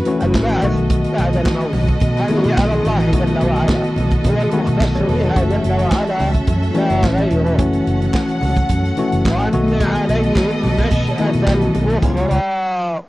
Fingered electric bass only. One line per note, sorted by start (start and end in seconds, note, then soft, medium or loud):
0.22 0.32 F#1 medium
0.35 0.56 A1 medium
0.63 1.04 B1 loud
1.19 1.39 B1 medium
1.74 1.95 B1 medium
2.02 2.23 B2 loud
2.45 2.55 B2 medium
2.58 2.78 B1 medium
2.86 3.13 A1 loud
3.13 3.34 B1 medium
3.42 3.62 B1 loud
3.97 4.18 B1 medium
4.25 4.46 B2 loud
4.68 4.78 B2 medium
4.81 5.02 B1 medium
5.09 5.30 E1 loud
5.36 5.57 F#1 loud
5.65 5.85 F#1 medium
6.20 6.41 C#2 medium
6.48 6.68 F#2 loud
6.90 7.00 F#1 medium
7.03 7.24 A1 medium
7.31 7.59 E1 loud
7.59 7.80 F#1 medium
7.87 8.08 F#1 medium
8.43 8.63 C#2 medium
8.70 8.91 F#2 loud
9.13 9.22 F#1 medium
9.25 9.46 A1 loud
9.54 9.95 B1 loud
10.09 10.30 B1 medium
10.64 10.85 B1 medium
10.92 11.13 B2 loud
11.35 11.44 B2 medium
11.47 11.68 B1 medium
11.75 11.96 B1 medium
12.03 12.24 C#2 medium
12.31 12.43 C#2 loud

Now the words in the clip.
البعث بعد الموت. هذه على الله جل وعلا هو المختص بها جل وعلا لا غيره. وأن عليه النشأة الأخرى